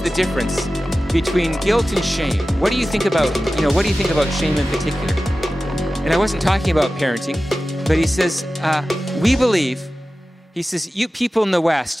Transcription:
Already playing: F#1 C#3 F#3 E4 E5
0.06 cross-stick, open hi-hat, ride, cabasa
0.14 cabasa
0.23 F#1, closed hi-hat, ride, cabasa
0.32 cross-stick
0.40 F#1, closed hi-hat, ride, cabasa
0.49 cabasa
0.58 snare, closed hi-hat, ride, cabasa
0.75 closed hi-hat, ride, cabasa
0.84 ride
0.92 F#1, kick, closed hi-hat, ride, cabasa
1.01 ride
1.09 kick, closed hi-hat, ride, cabasa
1.26 snare, closed hi-hat, ride, cabasa
1.35 cross-stick, snare
1.44 closed hi-hat, ride, cabasa
1.53 cabasa
1.61 closed hi-hat, ride, cabasa
1.79 F#1, kick, closed hi-hat, open hi-hat, cabasa
1.88 cabasa
1.96 snare, closed hi-hat, ride, cabasa
2.13 closed hi-hat, ride, cabasa
2.22 snare
2.30 kick, closed hi-hat, ride, cabasa
2.40 snare
2.48 F#1, kick, closed hi-hat, ride, cabasa
2.66 snare, closed hi-hat, ride, cabasa
2.74 cross-stick
2.83 cross-stick, open hi-hat, ride, cabasa
2.92 cabasa
3.00 snare, closed hi-hat, ride, cabasa
3.09 snare, ride
3.17 A1, snare, closed hi-hat, ride, cabasa
3.24 snare, ride, cabasa
3.27 snare
3.31 snare, ride
3.35 A1, snare, closed hi-hat, ride, cabasa
3.44 snare, ride
3.47 snare
3.52 snare, closed hi-hat, ride, cabasa
3.58 snare, ride
3.61 snare
3.70 F#1 C#3 F#3 F#4 C#5, kick, closed hi-hat, ride, downlifter
3.79 ride
3.87 kick, closed hi-hat, ride
4.04 snare, closed hi-hat, ride
4.13 cross-stick, snare
4.22 closed hi-hat, ride
4.39 closed hi-hat, ride
4.57 F#1, kick, closed hi-hat, open hi-hat
4.74 snare, closed hi-hat, ride
4.91 closed hi-hat, ride
5.08 kick, closed hi-hat, ride
5.17 snare
5.26 F#1, kick, closed hi-hat, ride
5.43 snare, closed hi-hat, ride
5.52 cross-stick
5.61 cross-stick, closed hi-hat, ride
5.78 F#1, closed hi-hat, ride
5.87 cross-stick
5.95 F#1, closed hi-hat, ride
6.12 snare, closed hi-hat, ride
6.30 closed hi-hat, ride
6.39 ride
6.47 kick, closed hi-hat, ride
6.56 ride
6.65 kick, closed hi-hat, ride
6.81 snare, closed hi-hat, ride
6.91 cross-stick, snare
6.99 closed hi-hat, ride
7.16 closed hi-hat, ride
7.34 kick, closed hi-hat, open hi-hat
7.51 snare, closed hi-hat, ride
7.69 closed hi-hat, ride
7.78 snare
7.86 kick, closed hi-hat, ride
7.95 snare
8.03 kick, closed hi-hat, ride
8.21 snare, closed hi-hat, ride
8.29 cross-stick
8.38 cross-stick, closed hi-hat, ride
8.55 closed hi-hat, ride
8.64 cross-stick
8.73 closed hi-hat, ride
8.90 snare, closed hi-hat, open hi-hat
9.07 snare, closed hi-hat, ride
9.25 F#1 C#3 F#3 F#4 C#5, kick, crash

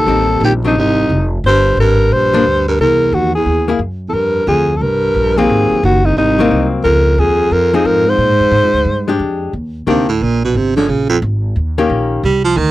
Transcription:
Already playing: D#2 A4
0.06 A1 G3 C4 D#4
0.41 A#1 D#2
0.45 G4
0.64 C2 F#3 C4 D4 D#4
0.75 G#1 C2
0.80 D#4
1.10 F1
1.44 G1 G2 C5
1.77 G#1 G2 A#4
2.11 A#1 G2 C5
2.33 F3 A#3 D4
2.44 D2
2.68 G2 A#4
2.79 C2 E2 A#4
3.12 D#2 E2 F#4
3.35 E2 G#4
3.46 D#2
3.68 A#3 E4 G#4
3.79 F#2
4.09 E2 A4
4.13 F2 G2 A#4
4.46 D2 F2 G#4
4.76 F2 A4
4.81 C2 G2 A#4
5.14 A#1
5.36 D#2 F#3 A#3 C4 G#4
5.50 G#1
5.71 muted upright bass stroke
5.82 F#1 D#2 F#4
6.05 C2 D#4
6.16 G#1 C2 D#4
6.39 F#3 A#3 C4
6.51 C2
6.83 C#2 F2 A#4
7.17 D#2 F2 G#4
7.51 F2 A#4
7.73 F2 F3 C4 D#4 G#4
7.85 F2 G#2 A#4
8.07 G#2 C5
8.18 A#2
8.30 G#2
8.40 F2
8.51 G#2
8.63 F2
8.74 D2
8.85 G2
9.08 G#3 D4 G4
9.19 F2
9.53 D#2
9.87 D2 C3 D#3 A#3 D4 G4
10.09 A2
10.21 A#1 A#2
10.44 B2
10.54 G1 C3
10.76 D3 F3 G#3 C#4
10.88 A#1 C#3
11.09 F2
11.22 G#1
11.56 D#2
11.78 D#3 A#3 C#4 G4
11.90 A#1
12.23 C2 G3
12.44 F3
12.57 D2 D#3

